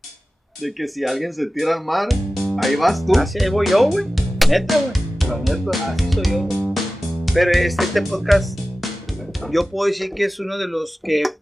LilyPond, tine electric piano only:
\new Staff \with { instrumentName = "Tine electric piano" } { \clef bass \time 4/4 \key d \major \tempo 4 = 116 r1 | g,8 g,8 r8 e,8. r16 e,8 r16 g,16 a,,16 bes,,16 | b,,8 b,,8 r8 a,,8 d,8 fis,8 r16 e,16 f,16 fis,16 | g,8 g,8 r8 e,8. r16 e,8 r16 g,16 a,,16 bes,,16 |
b,,8 b,,8 r8 a,,8 d,8 fis,8 r16 e,16 c,16 r16 | }